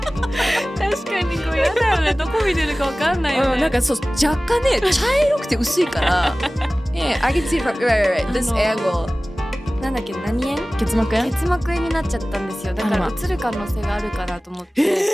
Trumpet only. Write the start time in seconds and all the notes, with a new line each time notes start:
0.63 C5
1.07 A#4
1.23 C5
1.37 A#4
1.82 C5
2.26 A#4
2.85 G4
3.45 G4
4.04 F4
4.34 F4
5.38 D5
5.82 A#4
5.97 C5
6.11 A#4
6.57 C5
7.01 A#4
7.60 G4
8.19 G4
8.79 F4
9.38 A4
10.13 C5
10.57 A#4
10.73 G4
10.87 A#4
11.32 G4
11.76 A#4
12.35 G4
12.95 G4
13.54 F4
13.84 F4